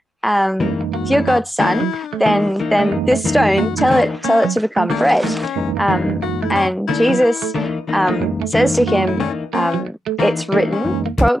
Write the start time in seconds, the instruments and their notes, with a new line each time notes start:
0.59 tine electric piano F#2 E3 G#3 A#3 D#4, hollow-body jazz guitar E3 A#3 D#4
0.81 muted clean electric guitar stroke
0.93 clean electric guitar A#3, baritone saxophone F#4
1.13 clean electric guitar A3, baritone saxophone E4
1.27 baritone saxophone C#4, muted clean electric guitar stroke
1.59 hollow-body jazz guitar E3 A#3 D#4, clean electric guitar A#3, baritone saxophone E4
1.80 clean electric guitar F#3
1.94 muted clean electric guitar stroke
2.13 clean electric guitar A3
2.26 hollow-body jazz guitar E3 A#3 D#4, clean electric guitar A#3
2.59 hollow-body jazz guitar E3 A#3 D#4
2.79 hollow-body jazz guitar E3 A#3 D#4, clean electric guitar A3
2.91 tine electric piano F#2 E3 G#3 A#3 D#4, muted clean electric guitar stroke
3.12 clean electric guitar A3
3.24 tine electric piano F#2 E3 G#3 A#3 D#4, hollow-body jazz guitar E3 A#3 D#4
3.45 muted clean electric guitar stroke
3.57 clean electric guitar A#3, baritone saxophone F#4
3.77 clean electric guitar A3, baritone saxophone E4
3.90 hollow-body jazz guitar E3 A#3 D#4, baritone saxophone C#4, muted clean electric guitar stroke
4.24 clean electric guitar A#3, baritone saxophone C#4
4.44 clean electric guitar F#3
4.57 muted clean electric guitar stroke
4.76 clean electric guitar A3
4.90 hollow-body jazz guitar E3 A#3 D#4, clean electric guitar A#3, baritone saxophone A#3
5.23 hollow-body jazz guitar E3 A#3 D#4, clean electric guitar A3
5.43 baritone saxophone C#4, muted clean electric guitar stroke
5.56 tine electric piano F#2 E3 G#3 A#3 D#4
5.77 clean electric guitar A#3
5.88 tine electric piano F#2 E3 G#3 A#3 D#4, hollow-body jazz guitar E3 A#3 D#4
6.10 muted clean electric guitar stroke
6.22 clean electric guitar A#3, baritone saxophone F#4
6.42 clean electric guitar A3, baritone saxophone E4
6.55 baritone saxophone C#4, muted clean electric guitar stroke
6.88 hollow-body jazz guitar E3 A#3 D#4, clean electric guitar A#3, baritone saxophone E4
7.09 clean electric guitar F#3
7.22 muted clean electric guitar stroke
7.42 clean electric guitar A3
7.54 hollow-body jazz guitar E3 A#3 D#4, clean electric guitar A#3
7.87 hollow-body jazz guitar E3 A#3 D#4
8.07 hollow-body jazz guitar E3 A#3 D#4, clean electric guitar A3
8.20 tine electric piano F#2 E3 G#3 A#3 D#4, muted clean electric guitar stroke
8.42 clean electric guitar A3
8.53 tine electric piano F#2 E3 G#3 A#3 D#4, hollow-body jazz guitar E3 A#3 D#4
8.75 muted clean electric guitar stroke
8.87 clean electric guitar A#3, baritone saxophone F#4
9.07 clean electric guitar A3, baritone saxophone E4
9.20 hollow-body jazz guitar E3 A#3 D#4, baritone saxophone C#4, muted clean electric guitar stroke
9.53 clean electric guitar A#3, baritone saxophone C#4
9.74 clean electric guitar F#3
9.86 muted clean electric guitar stroke
10.06 clean electric guitar A3
10.19 hollow-body jazz guitar E3 A#3 D#4, baritone saxophone A#3, clean electric guitar A#3
10.52 hollow-body jazz guitar E3 A#3 D#4, clean electric guitar A3
10.72 baritone saxophone C#4, muted clean electric guitar stroke
10.85 tine electric piano F#2 E3 G#3 A#3 D#4
11.06 clean electric guitar A#3
11.18 slap bass F#1, tine electric piano F#2 E3 G#3 A#3 D#4, hollow-body jazz guitar E3 A#3 D#4, kick, closed hi-hat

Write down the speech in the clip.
um, if you're God's son, then then this stone tell it tell it to become bread." Um, and Jesus um, says to him, um, "It's written, pro-